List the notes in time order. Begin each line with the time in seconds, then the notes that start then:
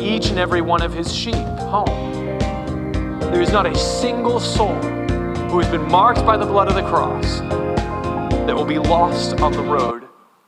Already playing: A#1 A#2 A#3 D#4 F4 A#4
0.11 A#3 D#4 F4 C5
0.25 A#1, kick, snare, closed hi-hat
0.51 A#1 A#3 D#4 F4 A#4, closed hi-hat, floor tom
0.78 A#1, kick, closed hi-hat
1.06 A#1, closed hi-hat, floor tom
1.19 closed hi-hat
1.32 A#1 G#4 F5, kick, snare, closed hi-hat
1.47 floor tom
1.59 B1 A#4 G5, closed hi-hat
1.73 G4 D#5
1.86 C2 C3 D#3 C4 D#4 G4 C5 C6, kick, crash
2.13 C2, closed hi-hat
2.27 C4 D#4 G4 D5
2.40 C2 D#3 C4 D#4 G4, kick, snare, closed hi-hat
2.67 C2, closed hi-hat, floor tom
2.93 C2 D#3 C4 D#4 G4, kick, closed hi-hat
3.20 C2 C4 D#4 G4 A#4, closed hi-hat, floor tom
3.35 closed hi-hat
3.48 C2 D#3 C4 D#4 G4, kick, snare, closed hi-hat
3.74 A#1 A#2 C4 D4 F4 A#4 C5 D5 C6, kick, closed hi-hat, floor tom
4.02 A#2 F3 C4 D4 F4, closed hi-hat
4.29 A#1, closed hi-hat
4.55 A#1 F3 C4 D4 F4, kick, snare, closed hi-hat
4.68 D4 F4 A#4 D5
4.82 A#1 D4 F4 A#4 D5, closed hi-hat
5.09 A#1 F3 C4 D4 F4, kick, closed hi-hat
5.35 A#1 C4 D4 F4, closed hi-hat, floor tom
5.49 closed hi-hat
5.62 A#1 F3 C4 D4 F4, kick, snare, closed hi-hat
5.89 E1 C4 D4 F4, closed hi-hat, floor tom
6.15 F1 F2 C3 D#3 G#3 C4 D#4 F4 G#4 C5 F5 D#6, kick, closed hi-hat
6.42 F1, closed hi-hat
6.57 D#4 F4 G#4 D#5
6.69 F1 D#3 G#3 C4 F4, kick, snare, closed hi-hat
6.96 F1, closed hi-hat
7.23 F1 D#3 G#3 C4 F4, kick, closed hi-hat
7.50 F1 D#3 G#3 C4 D#4 F4 G#4 C5, closed hi-hat, floor tom
7.77 F1 D#3 G#3 C4 F4 C5 G#5, kick, snare, closed hi-hat
7.91 D#5 C6
8.03 A1 D#3 G#3 C4 F4, closed hi-hat, floor tom
8.17 C5 G#5
8.30 A#1 A#2 F3 C4 D4 F4 A#4 C5 D5 C6, kick, closed hi-hat
8.57 A#1, closed hi-hat
8.84 A#1 F3 C4 D4 F4, kick, snare, closed hi-hat
8.98 D4 F4 A#4 C5
9.11 A#1 D4 F4 A#4 D5, closed hi-hat
9.38 A#1 F3 C4 D4 F4, kick, snare
9.52 snare
9.65 A#1 C4 D4 F4
9.78 snare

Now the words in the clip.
each and every one of his sheep home. There is not a single soul who has been marked by the blood of the cross that will be lost on the road